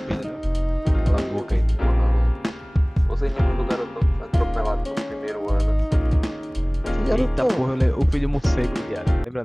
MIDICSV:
0, 0, Header, 1, 5, 480
1, 0, Start_track
1, 0, Tempo, 631579
1, 1376, Time_signature, 4, 2, 24, 8
1, 7025, End_track
2, 0, Start_track
2, 0, Title_t, "Tenor saxophone"
2, 0, Program_c, 0, 66
2, 0, Note_on_c, 0, 60, 80
2, 157, Note_off_c, 0, 60, 0
2, 184, Note_on_c, 0, 63, 98
2, 1349, Note_off_c, 0, 63, 0
2, 3297, Note_on_c, 0, 65, 105
2, 3664, Note_off_c, 0, 65, 0
2, 3689, Note_on_c, 0, 61, 85
2, 3997, Note_off_c, 0, 61, 0
2, 4018, Note_on_c, 0, 63, 91
2, 5187, Note_off_c, 0, 63, 0
2, 7025, End_track
3, 0, Start_track
3, 0, Title_t, "Upright piano"
3, 0, Program_c, 1, 0
3, 0, Control_c, 1, 64, 127
3, 0, Note_on_c, 1, 51, 83
3, 0, Note_on_c, 1, 55, 75
3, 0, Note_on_c, 1, 57, 65
3, 0, Note_on_c, 1, 60, 72
3, 0, Note_on_c, 1, 65, 86
3, 353, Note_off_c, 1, 51, 0
3, 356, Note_off_c, 1, 55, 0
3, 358, Note_off_c, 1, 57, 0
3, 361, Note_off_c, 1, 60, 0
3, 364, Note_off_c, 1, 65, 0
3, 645, Note_on_c, 1, 51, 77
3, 650, Note_on_c, 1, 55, 71
3, 656, Note_on_c, 1, 57, 74
3, 662, Note_on_c, 1, 60, 74
3, 668, Note_on_c, 1, 63, 77
3, 717, Note_on_c, 1, 65, 90
3, 724, Note_off_c, 1, 63, 0
3, 1327, Note_off_c, 1, 51, 0
3, 1330, Note_off_c, 1, 55, 0
3, 1333, Note_off_c, 1, 57, 0
3, 1336, Note_off_c, 1, 60, 0
3, 1359, Note_on_c, 1, 49, 95
3, 1364, Note_off_c, 1, 65, 0
3, 1364, Note_on_c, 1, 55, 82
3, 1371, Note_on_c, 1, 58, 86
3, 1376, Note_on_c, 1, 60, 81
3, 1381, Note_on_c, 1, 65, 92
3, 1386, Control_c, 1, 64, 0
3, 1526, Control_c, 1, 64, 127
3, 2270, Note_off_c, 1, 49, 0
3, 2273, Note_off_c, 1, 55, 0
3, 2276, Note_off_c, 1, 58, 0
3, 2279, Note_off_c, 1, 60, 0
3, 2281, Note_off_c, 1, 65, 0
3, 2556, Note_on_c, 1, 49, 97
3, 2562, Note_on_c, 1, 55, 93
3, 2567, Note_on_c, 1, 58, 90
3, 2573, Note_on_c, 1, 60, 87
3, 2578, Note_on_c, 1, 65, 101
3, 3243, Note_off_c, 1, 49, 0
3, 3246, Note_off_c, 1, 55, 0
3, 3249, Note_off_c, 1, 58, 0
3, 3252, Note_off_c, 1, 60, 0
3, 3254, Note_off_c, 1, 65, 0
3, 3289, Note_on_c, 1, 51, 78
3, 3294, Note_on_c, 1, 56, 70
3, 3300, Note_on_c, 1, 58, 73
3, 3305, Control_c, 1, 64, 0
3, 3307, Note_on_c, 1, 61, 67
3, 3311, Note_on_c, 1, 65, 81
3, 3444, Control_c, 1, 64, 127
3, 4195, Note_off_c, 1, 51, 0
3, 4198, Note_off_c, 1, 56, 0
3, 4201, Note_off_c, 1, 58, 0
3, 4204, Note_off_c, 1, 61, 0
3, 4206, Note_off_c, 1, 65, 0
3, 4489, Note_on_c, 1, 51, 80
3, 4495, Note_on_c, 1, 56, 71
3, 4500, Note_on_c, 1, 58, 79
3, 4506, Note_on_c, 1, 61, 74
3, 4512, Note_on_c, 1, 65, 85
3, 5169, Note_off_c, 1, 51, 0
3, 5172, Note_off_c, 1, 56, 0
3, 5175, Note_off_c, 1, 58, 0
3, 5178, Note_off_c, 1, 61, 0
3, 5181, Note_off_c, 1, 65, 0
3, 5198, Note_on_c, 1, 51, 87
3, 5203, Note_on_c, 1, 56, 86
3, 5209, Note_on_c, 1, 58, 84
3, 5214, Note_on_c, 1, 61, 85
3, 5220, Note_on_c, 1, 65, 101
3, 6109, Note_off_c, 1, 51, 0
3, 6112, Note_off_c, 1, 56, 0
3, 6115, Note_off_c, 1, 58, 0
3, 6118, Note_off_c, 1, 61, 0
3, 6121, Note_off_c, 1, 65, 0
3, 6411, Note_on_c, 1, 51, 99
3, 6416, Note_on_c, 1, 56, 85
3, 6422, Note_on_c, 1, 58, 85
3, 6428, Note_on_c, 1, 61, 91
3, 6433, Note_on_c, 1, 65, 114
3, 6870, Note_off_c, 1, 51, 0
3, 6881, Note_on_c, 1, 51, 94
3, 6888, Note_on_c, 1, 55, 87
3, 6893, Note_off_c, 1, 65, 0
3, 6894, Note_on_c, 1, 57, 91
3, 6896, Note_off_c, 1, 56, 0
3, 6898, Note_on_c, 1, 60, 88
3, 6899, Note_off_c, 1, 58, 0
3, 6902, Note_off_c, 1, 61, 0
3, 6904, Control_c, 1, 64, 0
3, 6904, Note_on_c, 1, 65, 101
3, 7025, Note_off_c, 1, 51, 0
3, 7025, Note_off_c, 1, 55, 0
3, 7025, Note_off_c, 1, 57, 0
3, 7025, Note_off_c, 1, 60, 0
3, 7025, Note_off_c, 1, 65, 0
3, 7025, End_track
4, 0, Start_track
4, 0, Title_t, "Sub bass"
4, 0, Program_c, 2, 38
4, 330, Note_on_c, 2, 29, 93
4, 582, Note_off_c, 2, 29, 0
4, 663, Note_on_c, 2, 33, 107
4, 845, Note_off_c, 2, 33, 0
4, 1139, Note_on_c, 2, 33, 96
4, 1322, Note_off_c, 2, 33, 0
4, 1380, Note_on_c, 2, 34, 116
4, 1748, Note_off_c, 2, 34, 0
4, 2255, Note_on_c, 2, 29, 89
4, 2505, Note_off_c, 2, 29, 0
4, 2582, Note_on_c, 2, 29, 96
4, 2764, Note_off_c, 2, 29, 0
4, 3055, Note_on_c, 2, 29, 97
4, 3172, Note_off_c, 2, 29, 0
4, 3296, Note_on_c, 2, 27, 109
4, 3666, Note_off_c, 2, 27, 0
4, 4173, Note_on_c, 2, 32, 88
4, 4424, Note_off_c, 2, 32, 0
4, 4504, Note_on_c, 2, 34, 92
4, 4685, Note_off_c, 2, 34, 0
4, 4982, Note_on_c, 2, 29, 94
4, 5165, Note_off_c, 2, 29, 0
4, 5223, Note_on_c, 2, 27, 106
4, 5590, Note_off_c, 2, 27, 0
4, 6096, Note_on_c, 2, 27, 91
4, 6346, Note_off_c, 2, 27, 0
4, 6423, Note_on_c, 2, 27, 97
4, 6605, Note_off_c, 2, 27, 0
4, 6894, Note_on_c, 2, 29, 102
4, 7025, Note_off_c, 2, 29, 0
4, 7025, End_track
5, 0, Start_track
5, 0, Title_t, "Drums"
5, 171, Note_on_c, 9, 42, 75
5, 247, Note_off_c, 9, 42, 0
5, 327, Note_on_c, 9, 42, 56
5, 403, Note_off_c, 9, 42, 0
5, 416, Note_on_c, 9, 42, 101
5, 492, Note_off_c, 9, 42, 0
5, 657, Note_on_c, 9, 42, 85
5, 660, Note_on_c, 9, 36, 97
5, 733, Note_off_c, 9, 42, 0
5, 736, Note_off_c, 9, 36, 0
5, 806, Note_on_c, 9, 42, 62
5, 815, Note_on_c, 9, 36, 97
5, 882, Note_off_c, 9, 42, 0
5, 891, Note_off_c, 9, 36, 0
5, 897, Note_on_c, 9, 42, 107
5, 898, Note_on_c, 9, 38, 110
5, 901, Note_on_c, 9, 39, 86
5, 973, Note_off_c, 9, 42, 0
5, 974, Note_off_c, 9, 38, 0
5, 977, Note_off_c, 9, 39, 0
5, 1050, Note_on_c, 9, 42, 38
5, 1126, Note_off_c, 9, 42, 0
5, 1136, Note_on_c, 9, 42, 78
5, 1212, Note_off_c, 9, 42, 0
5, 1284, Note_on_c, 9, 42, 53
5, 1360, Note_off_c, 9, 42, 0
5, 1859, Note_on_c, 9, 38, 126
5, 1862, Note_on_c, 9, 39, 97
5, 1935, Note_off_c, 9, 38, 0
5, 1938, Note_off_c, 9, 39, 0
5, 2095, Note_on_c, 9, 36, 106
5, 2171, Note_off_c, 9, 36, 0
5, 2253, Note_on_c, 9, 36, 102
5, 2329, Note_off_c, 9, 36, 0
5, 2492, Note_on_c, 9, 38, 36
5, 2568, Note_off_c, 9, 38, 0
5, 2580, Note_on_c, 9, 36, 97
5, 2656, Note_off_c, 9, 36, 0
5, 2817, Note_on_c, 9, 38, 108
5, 2820, Note_on_c, 9, 39, 85
5, 2893, Note_off_c, 9, 38, 0
5, 2896, Note_off_c, 9, 39, 0
5, 3052, Note_on_c, 9, 36, 103
5, 3128, Note_off_c, 9, 36, 0
5, 3295, Note_on_c, 9, 36, 115
5, 3296, Note_on_c, 9, 42, 105
5, 3371, Note_off_c, 9, 36, 0
5, 3372, Note_off_c, 9, 42, 0
5, 3448, Note_on_c, 9, 42, 37
5, 3524, Note_off_c, 9, 42, 0
5, 3536, Note_on_c, 9, 42, 69
5, 3612, Note_off_c, 9, 42, 0
5, 3688, Note_on_c, 9, 42, 63
5, 3764, Note_off_c, 9, 42, 0
5, 3775, Note_on_c, 9, 42, 101
5, 3780, Note_on_c, 9, 38, 121
5, 3783, Note_on_c, 9, 39, 98
5, 3851, Note_off_c, 9, 42, 0
5, 3856, Note_off_c, 9, 38, 0
5, 3859, Note_off_c, 9, 39, 0
5, 4012, Note_on_c, 9, 42, 73
5, 4088, Note_off_c, 9, 42, 0
5, 4167, Note_on_c, 9, 42, 55
5, 4243, Note_off_c, 9, 42, 0
5, 4255, Note_on_c, 9, 42, 97
5, 4331, Note_off_c, 9, 42, 0
5, 4497, Note_on_c, 9, 42, 85
5, 4501, Note_on_c, 9, 36, 103
5, 4573, Note_off_c, 9, 42, 0
5, 4577, Note_off_c, 9, 36, 0
5, 4646, Note_on_c, 9, 42, 62
5, 4656, Note_on_c, 9, 36, 97
5, 4722, Note_off_c, 9, 42, 0
5, 4732, Note_off_c, 9, 36, 0
5, 4737, Note_on_c, 9, 42, 106
5, 4738, Note_on_c, 9, 38, 107
5, 4741, Note_on_c, 9, 39, 84
5, 4813, Note_off_c, 9, 42, 0
5, 4814, Note_off_c, 9, 38, 0
5, 4817, Note_off_c, 9, 39, 0
5, 4889, Note_on_c, 9, 42, 37
5, 4965, Note_off_c, 9, 42, 0
5, 4977, Note_on_c, 9, 42, 79
5, 5053, Note_off_c, 9, 42, 0
5, 5124, Note_on_c, 9, 42, 54
5, 5200, Note_off_c, 9, 42, 0
5, 5215, Note_on_c, 9, 42, 102
5, 5291, Note_off_c, 9, 42, 0
5, 5368, Note_on_c, 9, 42, 36
5, 5444, Note_off_c, 9, 42, 0
5, 5456, Note_on_c, 9, 42, 68
5, 5532, Note_off_c, 9, 42, 0
5, 5607, Note_on_c, 9, 42, 63
5, 5683, Note_off_c, 9, 42, 0
5, 5695, Note_on_c, 9, 42, 99
5, 5700, Note_on_c, 9, 38, 123
5, 5703, Note_on_c, 9, 39, 100
5, 5771, Note_off_c, 9, 42, 0
5, 5776, Note_off_c, 9, 38, 0
5, 5779, Note_off_c, 9, 39, 0
5, 5930, Note_on_c, 9, 42, 72
5, 5935, Note_on_c, 9, 36, 104
5, 6006, Note_off_c, 9, 42, 0
5, 6011, Note_off_c, 9, 36, 0
5, 6085, Note_on_c, 9, 42, 56
5, 6093, Note_on_c, 9, 36, 102
5, 6161, Note_off_c, 9, 42, 0
5, 6169, Note_off_c, 9, 36, 0
5, 6173, Note_on_c, 9, 42, 97
5, 6249, Note_off_c, 9, 42, 0
5, 6331, Note_on_c, 9, 38, 38
5, 6407, Note_off_c, 9, 38, 0
5, 6416, Note_on_c, 9, 42, 89
5, 6420, Note_on_c, 9, 36, 101
5, 6492, Note_off_c, 9, 42, 0
5, 6496, Note_off_c, 9, 36, 0
5, 6565, Note_on_c, 9, 42, 59
5, 6641, Note_off_c, 9, 42, 0
5, 6655, Note_on_c, 9, 42, 107
5, 6656, Note_on_c, 9, 38, 108
5, 6659, Note_on_c, 9, 39, 85
5, 6731, Note_off_c, 9, 42, 0
5, 6732, Note_off_c, 9, 38, 0
5, 6735, Note_off_c, 9, 39, 0
5, 6808, Note_on_c, 9, 42, 36
5, 6884, Note_off_c, 9, 42, 0
5, 6892, Note_on_c, 9, 36, 104
5, 6897, Note_on_c, 9, 42, 81
5, 6968, Note_off_c, 9, 36, 0
5, 6973, Note_off_c, 9, 42, 0
5, 7025, End_track
0, 0, End_of_file